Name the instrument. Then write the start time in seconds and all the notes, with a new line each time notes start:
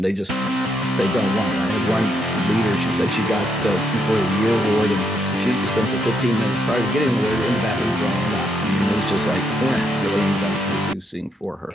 overdriven electric guitar
0.30 C3 G3 C4
0.47 C3 G3 C4
0.65 C3 G3 C4
0.82 C3 G3 C4
1.00 C3 G3 C4
1.17 C3 G3 C4
1.34 C3 G3 C4
1.51 C3 G3 C4
1.68 F2 C3 F3
1.86 F2 C3 F3
2.03 F2 C3 F3
2.21 F2 C3 F3
2.38 F2 C3 F3
2.55 F2 C3 F3
2.73 F2 C3 F3
2.90 F2 C3 F3
3.07 D2 A2 D3
3.25 D2 A2 D3
3.42 D2 A2 D3
3.60 D2 A2 D3
3.77 D2 A2 D3
3.95 D2 A2 D3
4.12 D2 A2 D3
4.29 D2 A2 D3
4.46 G2 D3 G3
4.64 G2 D3 G3
4.81 G2 D3 G3
4.98 G2 D3 G3
5.16 G2 D3 G3
5.34 G2 D3 G3
5.50 G2 D3 G3
5.67 G2 D3 G3
5.85 C3 G3 C4
6.02 C3 G3 C4
6.19 C3 G3 C4
6.37 C3 G3 C4
6.55 C3 G3 C4
6.72 C3 G3 C4
6.90 C3 G3 C4
7.07 C3 G3 C4
7.24 F2 C3 F3
7.42 F2 C3 F3
7.59 F2 C3 F3
7.76 F2 C3 F3
7.95 F2 C3 F3
8.12 F2 C3 F3
8.29 F2 C3 F3
8.46 F2 C3 F3
8.64 D2 A2 D3
8.81 D2 A2 D3
8.98 D2 A2 D3
9.15 D2 A2 D3
9.33 D2 A2 D3
9.51 D2 A2 D3
9.68 D2 A2 D3
9.85 D2 A2 D3
10.02 G2 D3 G3
10.20 G2 D3 G3
10.37 G2 D3 G3
10.54 G2 D3 G3
10.72 G2 D3 G3
10.88 G2 D3 G3